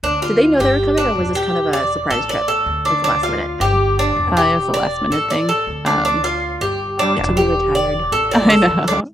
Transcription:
<<
  \new Staff \with { instrumentName = "Cuban tres" } { \time 4/4 \key d \minor \tempo 4 = 159 d'8 f'4 g'4 d'4 g'8~ | g'8 d''4 a'8 d''8 a'4 d'8 | d'8 f'4 g'4 d'4 g'8~ | g'8 d''4 a'8 d''8 a'4 d'8 |
d'8 f'4 g'4 d'4 g'8~ | g'8 d''4 a'8 d''8 a'4 d'8 | }
  \new Staff \with { instrumentName = "Upright bass" } { \clef bass \time 4/4 \key d \minor d,4. g,,4. e,,4~ | e,,4. a,,4. d,4~ | d,4. g,,4. e,,4~ | e,,4. a,,4. d,4~ |
d,4. g,,4. e,,4~ | e,,4. a,,4. d,4 | }
>>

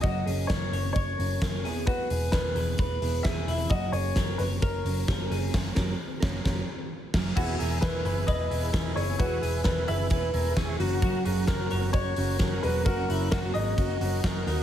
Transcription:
<<
  \new Staff \with { instrumentName = "Upright piano" } { \time 4/4 \key fis \mixolydian \tempo 4 = 131 dis''4 cis''4 cis''2 | b'4 b'2 e''4 | dis''8 cis''4 b'8 ais'2~ | ais'2. r4 |
r4 b'4 dis''4. cis''8 | b'4 b'8 e''2 r8 | r4 ais'4 cis''4. b'8 | ais'4 ais'8 dis''2 r8 | }
  \new Staff \with { instrumentName = "Clean electric guitar" } { \time 4/4 \key fis \mixolydian fis'8 gis'8 ais'8 cis''8 cis''4 ais'8 gis'8 | fis'8 gis'8 ais'8 b'8 b'4 gis'8 e'8 | fis'8 gis'8 ais'8 cis''8 cis''4 ais'8 gis'8 | r1 |
fis'8 gis'8 ais'8 b'8 b'4 ais'8 gis'8 | fis'8 gis'8 ais'8 b'8 b'4 gis'8 fis'8 | fis'8 gis'8 ais'8 cis''8 cis''4 ais'8 gis'8 | fis'8 e'8 fis'8 gis'8 fis'4 ais'8 ais'8 | }
  \new Staff \with { instrumentName = "Transistor combo organ" } { \time 4/4 \key fis \mixolydian r1 | r1 | r1 | r1 |
<e' gis' b'>8 <e' gis' ais'>8 <e' gis' b'>8 <e' gis' b'>8 <e' gis' b'>8 <e' gis' b'>8 <e' gis' b'>8 <e' gis' b'>8 | <e' gis' cis''>8 <e' gis' b'>8 <e' gis' b'>8 <e' gis' b'>8 <e' gis' b'>8 <e' gis' ais'>8 <e' gis' cis''>8 <cis' fis' ais'>8~ | <cis' fis' ais'>8 <cis' fis' ais'>8 <cis' fis' ais'>8 <cis' fis' ais'>8 <cis' fis' ais'>8 <cis' fis' ais'>8 <cis' fis' ais'>8 <cis' fis' ais'>8 | <cis' fis' ais'>8 <cis' fis' ais'>8 <cis' fis' ais'>8 <cis' fis' ais'>8 <cis' fis' ais'>8 <cis' fis' ais'>8 <cis' fis' ais'>8 <dis' fis' ais'>8 | }
  \new Staff \with { instrumentName = "Steel-string acoustic guitar" } { \time 4/4 \key fis \mixolydian <fis, cis fis ais cis' ais'>8 <fis ais cis' ais'>8 <fis ais cis' ais'>8 <fis ais cis' ais'>4 <fis ais cis' ais'>8 <fis ais cis' ais'>8 <e b e' gis'>8~ | <e b e' gis'>8 <b e' gis'>8 <e b e' gis'>8 <b e' gis'>4 <b e' gis'>8 <e b e' gis'>4 | <fis, cis fis ais cis' ais'>8 <fis ais cis' ais'>8 <fis ais cis' ais'>8 <fis ais cis' ais'>4 <fis ais cis' ais'>8 <fis ais cis' ais'>4 | <fis, cis fis ais cis' ais'>8 <fis ais cis' ais'>8 r8 <fis ais cis' ais'>8 <fis ais cis' ais'>8 r4 <fis ais cis' ais'>8 |
<e b e' gis'>4 <e b e' gis'>4. <b e' gis'>8 <e b e' gis'>8 <b e' gis'>8 | <e b e' gis'>4 <e b e' gis'>4. <b e' gis'>8 <e b e' gis'>8 <fis ais cis' fis'>8 | <fis, cis fis ais cis' fis'>4 <fis ais cis' fis'>4. <fis ais cis' fis'>8 <fis ais cis' fis'>8 <fis ais cis' fis'>8 | <fis, cis fis ais cis' fis'>4 <ais cis' fis'>4. <fis ais cis' fis'>8 <fis ais cis' fis'>8 <ais dis' fis'>8 | }
  \new Staff \with { instrumentName = "Picked electric bass" } { \clef bass \time 4/4 \key fis \mixolydian fis,,8 fis,,8 fis,,8 fis,,8 fis,,8 fis,,8 fis,,8 e,,8~ | e,,8 e,,8 e,,8 e,,8 e,,8 e,,8 e,,8 e,,8 | fis,,8 fis,,8 fis,,8 fis,,8 fis,,8 fis,,8 fis,,8 fis,,8 | fis,,8 fis,,8 r8 fis,,8 fis,,8 r4 fis,,8 |
e,,8 e,,8 e,,8 fis,,8 e,,8 e,,8 e,,8 fis,,8 | e,,8 e,,8 e,,8 fis,,8 e,,8 e,,8 e,,8 fis,,8~ | fis,,8 fis,,8 fis,,8 fis,,8 fis,,8 fis,,8 fis,,8 e,,8 | fis,,8 fis,,8 fis,,8 gis,,8 fis,,8 fis,,8 fis,,8 dis,8 | }
  \new DrumStaff \with { instrumentName = "Drums" } \drummode { \time 4/4 <hh bd>8 hho8 <hh bd sn>8 hho8 <hh bd>8 hho8 <hh bd sn>8 hho8 | <hh bd>8 hho8 <hh bd sn>8 hho8 <hh bd>8 hho8 <hh bd sn>8 hho8 | <hh bd>8 hho8 <hh bd sn>8 hho8 <hh bd>8 hho8 <hh bd sn>8 hho8 | <cymc bd sn>8 <bd sn>8 r8 <bd sn>8 <bd sn>4 r8 <cymc bd sn>8 |
<cymc bd>8 hho8 <hhp bd cymr sn>8 hho8 <hhp bd cymr>8 hho8 <hhp bd cymr sn>8 hho8 | <hhp bd cymr>8 hho8 <hhp bd cymr sn>8 hho8 <hhp bd cymr>8 hho8 <hhp bd cymr sn>8 hho8 | <hhp bd cymr>8 hho8 <hhp bd cymr sn>8 hho8 <hhp bd cymr>8 hho8 <hhp bd cymr sn>8 hho8 | <hhp bd cymr>8 hho8 <hhp bd cymr sn>8 hho8 <hhp bd cymr>8 hho8 <hhp bd cymr sn>8 hho8 | }
>>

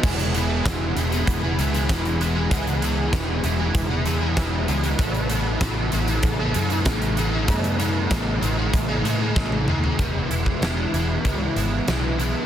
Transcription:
<<
  \new Staff \with { instrumentName = "Overdriven electric guitar" } { \time 4/4 \key e \major \tempo 4 = 96 <e gis b e' gis'>8 <gis b e' gis'>8 <e gis b e' gis'>8 <gis b e' gis'>16 <b e' gis'>8 <b e' gis'>16 <gis b e' gis'>16 <b e' gis'>16 <e gis b e' gis'>8 <gis b e' gis'>16 <b e' gis'>16 | <e gis b e' gis'>8 <gis b e' gis'>8 <e gis b e' gis'>8 <gis b e' gis'>16 <b e' gis'>8 <b e' gis'>16 <gis b e' gis'>16 <b e' gis'>16 <e gis b e' gis'>8 <gis b e' gis'>16 <b e' gis'>16 | <a b e' a'>8 <a b e' a'>8 <a b e' a'>8 <a b e' a'>16 <b e' a'>8 <b e' a'>16 <a b e' a'>16 <b e' a'>16 <a b e' a'>8 <a b e' a'>16 <b e' a'>16 | <a b e' a'>8 <a b e' a'>8 <a b e' a'>8 <a b e' a'>16 <b e' a'>8 <b e' a'>16 <a b e' a'>16 <b e' a'>16 <a b e' a'>8 <a b e' a'>16 <b e' a'>16 |
<e gis b e'>8 <gis b e'>8 <e gis b e'>8 <gis b e'>8 <e gis b e'>8 <gis b e'>8 <e gis b e'>8 <gis b e'>8 | }
  \new Staff \with { instrumentName = "Fingered electric bass" } { \clef bass \time 4/4 \key e \major e,,4 e,,8 e,,8 e,,8 cis,8 r4 | cis,4 e,,8 e,,8 e,,8 e,8 e,,8 cis,8 | a,,4 a,,8 a,,8 a,,8 fis,8 a,,4 | fis,4 a,,8 a,,8 a,,8 a,8 a,,8 dis,8 |
e,,8 e,,8 e,,8 e,,8 cis,8 gis,,8 b,,4 | }
  \new DrumStaff \with { instrumentName = "Drums" } \drummode { \time 4/4 <cymc bd>16 hh16 hh8 <hh bd sn>8 hh16 hh16 <hh bd>8 hh16 hh16 <hh bd sn>16 hh16 hh8 | <hh bd>16 hh16 hh8 <hh bd sn>8 hh8 <hh bd>8 hh8 <hh bd sn>8 hh16 hh16 | <hh bd>16 hh16 hh8 <hh bd sn>8 hh16 hh16 <hh bd>8 hh16 hh16 <hh bd sn>16 hh16 hh8 | <hh bd>16 hh16 hh8 <hh bd sn>8 hh8 <hh bd>8 hh8 <bd sn>16 tommh16 toml16 tomfh16 |
<hh bd>8 hh16 bd16 <hh sn>8 hh8 <hh bd>8 hh8 <hh sn>8 hh8 | }
>>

